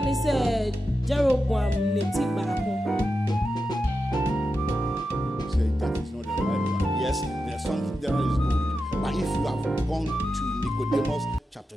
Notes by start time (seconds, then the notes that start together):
Already playing: B2 F#3 E4 A4 C5 A5
0.03 A1, ride
0.31 D3 G3 C4 F#4 A4
0.45 G1, hi-hat pedal, ride
0.73 ride
0.87 B1
1.02 snare
1.16 snare, ride
1.29 C2, ride
1.47 F#5
1.61 E5
1.72 G2, hi-hat pedal, ride
1.76 D5
2.01 F#5, snare, ride
2.14 A2 E3 A3 D4 G4 B4, hi-hat pedal
2.18 G5
2.43 F#5, ride
2.57 G2 F5, ride
2.85 G3 B3 D#4 F4 A#4 F#5
2.99 G#2 G5, hi-hat pedal, ride
3.27 G#5, snare, ride
3.41 A#2 A#5
3.55 snare
3.70 G#5, snare
3.84 C2 G5, kick, crash
4.12 D3 G3 C4 F4 A#4 A5, snare
4.25 D2 A#5, snare, hi-hat pedal, ride
4.54 D6, kick, ride
4.68 A#1 D3 G3 C4 F4 A#4, hi-hat pedal, ride
4.96 muted upright bass stroke, snare, ride
5.10 C2 D3 G3 C4 F4 A#4, ride
5.24 A#1
5.38 G1, snare
5.53 D2, ride
5.81 D3 G3 C4 F4 A#4
5.95 D#2, hi-hat pedal, ride
6.23 A#5, ride
6.37 G2 C3 F3 A#3 D#4 A4 C6, ride
6.66 snare, ride
6.80 F2 D3 G3 C4 F4 A#4, hi-hat pedal, ride
6.84 A5
7.09 muted upright bass stroke, kick, ride
7.22 D#2 G5, hi-hat pedal, ride
7.51 ride
7.65 G2 F3 A#3 D#4 A4 D5, ride
7.93 muted upright bass stroke
8.07 C2 F3 A#3 D4 D#4 A4, ride
8.11 D6
8.36 D#6, kick
8.50 D2, hi-hat pedal, ride
8.78 C6, ride
8.91 G1 C#3 F#3 B3 E4 A4, ride
9.21 D3 G3 C4 F4 A#4 A#5, snare
9.34 A1, hi-hat pedal, ride
9.63 D3 G3 C4 F4 A#4, ride
9.77 A#1, hi-hat pedal, ride
9.92 snare
10.06 D6, snare, ride
10.20 G1 D#6, ride
10.62 A1 C6, ride
10.91 D#3 A3 D4 G4 C5, snare
11.05 A#1 A#5, hi-hat pedal, ride
11.33 kick, ride